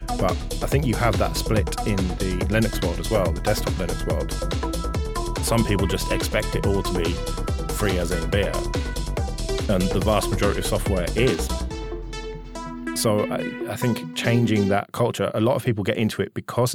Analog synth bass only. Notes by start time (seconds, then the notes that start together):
0.09 E1
0.19 E1
0.40 D1
0.51 D1
0.61 D1
0.83 G1
0.93 G1
1.04 G1
1.25 G1
1.35 G1
1.46 G1
1.67 E1
1.78 E1
1.88 E1
2.09 G1
2.20 G1
2.30 G1
2.52 E1
2.62 E1
2.73 E1
2.94 E1
3.04 E1
3.15 E1
3.36 E1
3.47 E1
3.57 E1
3.78 D1
3.89 D1
3.99 D1
4.21 G1
4.31 G1
4.42 G1
4.63 A1
4.73 A1
4.84 A1
5.05 E1
5.16 E1
5.26 E1
5.47 G1
5.58 G1
5.68 G1
5.90 E1
6.00 E1
6.11 E1
6.32 E1
6.42 E1
6.53 E1
6.74 E1
6.85 E1
6.95 E1
7.16 D1
7.27 D1
7.37 D1
7.59 G1
7.69 G1
7.80 G1
8.01 G1
8.11 G1
8.22 G1
8.43 E1
8.54 E1
8.64 E1
8.85 G1
8.96 G1
9.06 G1
9.28 E1
9.38 E1
9.49 E1
9.70 E1
9.80 E1
9.91 E1
10.12 E1
10.23 E1
10.33 E1
10.54 D1
10.65 D1
10.76 D1
10.97 G1
11.07 G1
11.18 G1
11.39 B1
11.49 B1
11.60 B1